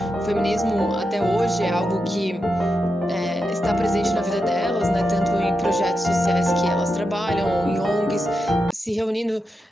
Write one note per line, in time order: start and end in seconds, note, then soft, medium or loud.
0.00 0.36 D#1 soft
0.00 0.36 D#2 soft
0.00 0.14 A#4 soft
0.00 0.15 G5 medium
0.14 0.36 G4 soft
0.14 0.36 D#5 soft
0.36 0.76 G3 soft
0.36 0.76 A#3 soft
0.36 0.76 D#4 soft
0.36 0.57 A4 soft
0.36 0.58 F5 medium
0.57 0.79 A#4 soft
0.57 0.80 G5 medium
0.78 1.17 G3 soft
0.78 1.16 A#3 soft
0.78 1.17 D#4 soft
0.78 0.99 C5 soft
0.78 1.00 A5 medium
1.01 1.20 A#4 soft
1.01 1.21 G5 medium
1.20 1.60 A#1 soft
1.20 1.60 A#2 soft
1.20 1.40 A4 medium
1.20 1.40 F5 medium
1.39 1.60 A#4 soft
1.39 1.60 G5 medium
1.61 1.99 G3 soft
1.61 1.99 A#3 soft
1.61 2.00 D#4 soft
1.61 1.81 C5 soft
1.61 1.82 A5 medium
1.81 2.20 D#5 soft
1.81 2.22 A#5 medium
2.03 2.39 G3 soft
2.03 2.39 A#3 soft
2.03 2.39 D#4 soft
2.42 2.80 F1 soft
2.42 2.81 F2 soft
2.42 2.61 A4 medium
2.42 2.62 F5 medium
2.60 2.98 G4 soft
2.60 3.01 D#5 medium
2.83 3.19 F3 soft
2.83 3.19 A3 soft
2.83 3.19 C4 soft
3.01 3.41 F4 soft
3.01 3.43 D5 medium
3.22 3.60 F3 soft
3.22 3.60 A3 soft
3.22 3.60 C4 soft
3.42 3.62 G4 soft
3.42 3.63 D#5 medium
3.63 4.03 C1 soft
3.63 4.03 C2 soft
3.63 3.83 A4 medium
3.63 3.83 F5 medium
3.83 4.02 A#4 soft
3.83 4.03 G5 medium
4.03 4.41 F3 soft
4.03 4.41 A3 soft
4.03 4.41 C4 soft
4.03 4.17 A4 soft
4.03 4.17 F5 medium
4.16 4.30 F4 soft
4.16 4.31 D5 medium
4.30 4.43 G4 soft
4.30 4.44 D#5 medium
4.42 4.79 F3 soft
4.42 4.79 A3 soft
4.42 4.79 C4 soft
4.42 4.62 A4 medium
4.42 4.63 F5 medium
4.63 4.82 G4 soft
4.63 4.83 D#5 medium
4.81 5.22 A#0 soft
4.81 5.22 A#1 soft
4.81 5.01 A#4 soft
4.81 5.02 F5 medium
5.01 5.22 F4 soft
5.01 5.23 D5 medium
5.21 5.61 F3 soft
5.21 5.61 A#3 soft
5.21 5.62 D4 soft
5.21 5.42 A#4 soft
5.21 5.43 F5 medium
5.43 5.63 A#4 soft
5.43 5.64 G5 medium
5.64 6.01 F3 soft
5.64 6.02 A#3 soft
5.64 6.02 D4 soft
5.64 5.84 C5 medium
5.64 5.85 A5 medium
5.82 6.03 A#4 soft
5.82 6.04 G5 medium
6.05 6.46 F1 soft
6.05 6.45 F2 soft
6.05 6.25 A#4 medium
6.05 6.26 F5 medium
6.25 6.46 A#4 soft
6.25 6.46 G5 medium
6.46 6.83 F3 soft
6.46 6.83 A#3 soft
6.46 6.84 D4 soft
6.46 6.66 C5 medium
6.46 6.67 A5 medium
6.66 7.04 D5 soft
6.66 7.07 A#5 medium
6.88 7.23 F3 soft
6.88 7.24 A#3 soft
6.88 7.24 D4 soft
7.27 7.66 A#0 soft
7.27 7.66 A#1 medium
7.27 7.46 A#4 medium
7.27 7.46 G5 medium
7.44 7.84 A4 medium
7.44 7.86 F5 medium
7.65 8.04 D3 soft
7.65 8.05 A#3 soft
7.65 8.05 D4 soft
7.85 8.26 G4 soft
7.85 8.29 D#5 medium
8.07 8.45 D3 soft
8.07 8.45 A#3 soft
8.07 8.46 D4 soft
8.26 8.48 A4 medium
8.26 8.48 F5 medium
8.48 8.71 A#0 soft
8.48 8.71 A#1 medium
8.48 8.68 A#4 medium
8.48 8.69 G5 medium